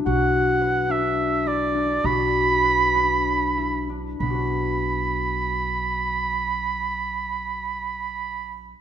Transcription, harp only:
\new Staff \with { instrumentName = "Harp" } { \time 7/8 \key b \minor \tempo 4 = 92 fis'4 b'8 d'4 e'8 d'8 | fis'4 b'8 d'4 e'8 d'8 | <b d' fis' b'>2.~ <b d' fis' b'>8~ | <b d' fis' b'>2.~ <b d' fis' b'>8 | }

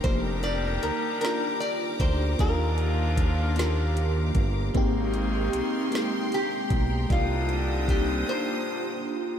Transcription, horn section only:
\new Staff \with { instrumentName = "Horn section" } { \clef bass \time 6/8 \key c \minor \tempo 4. = 51 <ees g d' g'>2~ <ees g d' g'>8 r8 | <d f bes f'>2~ <d f bes f'>8 r8 | <c ees bes ees'>2~ <c ees bes ees'>8 r8 | <bes, d g d'>2~ <bes, d g d'>8 r8 | }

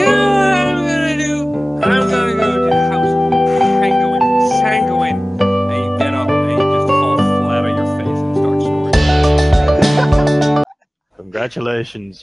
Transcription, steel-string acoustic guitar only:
\new Staff \with { instrumentName = "Steel-string acoustic guitar" } { \time 6/8 \key d \major \tempo 4. = 68 << { b4 d'2 | g4 b4 g'8 b8 | g4 b2 | b4 d'4 g'8 d'8 |
b4 d'4 g'8 d'8 | a8 d'8 a4. a'8 | } \\ { <d, d>2~ <d, d>8 d,8 | e,4. e4. | e,4. d,8 e,8 fis,8 | g,4. d4. |
g,4. d4. | d,4. d4. | } >> }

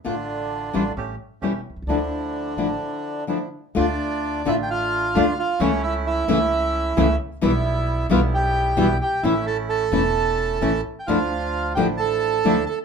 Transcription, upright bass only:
\new Staff \with { instrumentName = "Upright bass" } { \clef bass \time 4/4 \key d \minor \tempo 4 = 131 a,,4~ a,,16. r32 a,,16. r32 a,,16. r8 r32 e,,16. r16 b,,32 c,32 cis,32 | d,4~ d,16. r32 a,,16. r2 r32 | d,4~ d,16. r32 a,,4~ a,,16. r32 d,16. r8 r32 | cis,4~ cis,16. r32 cis,4~ cis,16. r32 cis,16. r8 r32 |
b,,4~ b,,16. r32 b,,4~ b,,16. r32 b,,16. r8 r32 | a,,4~ a,,16. r32 e,,4~ e,,16. r32 a,,16. r8 r32 | d,4~ d,16. r32 a,,4~ a,,16. r32 d,16. r8 r32 | }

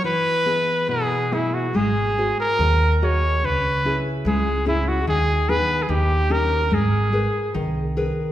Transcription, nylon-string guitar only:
\new Staff \with { instrumentName = "Nylon-string guitar" } { \time 2/4 \key gis \minor \tempo 4 = 72 e8 <b e' gis'>8 b,8 <b e' gis'>8 | gis8 <fis' gis' bis'>8 dis8 <fis' gis' dis''>8 | cis8 <cis' e' gis'>8 gis8 <cis' e' gis'>8 | dis8 <b dis' gis'>8 dis8 <cis' dis' g'>8 |
gis8 <gis' ais' b'>8 dis8 <gis' ais' b'>8 | }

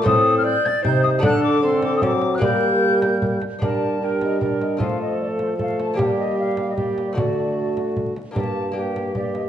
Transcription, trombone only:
\new Staff \with { instrumentName = "Trombone" } { \time 3/4 \key g \minor \tempo 4 = 152 c'4. r8 ees'4 | d'4 c'2 | bes2~ bes8 r8 | d'4 d'4 d'4 |
a2 a4 | bes2 bes4 | a2~ a8 r8 | bes4 bes4 bes4 | }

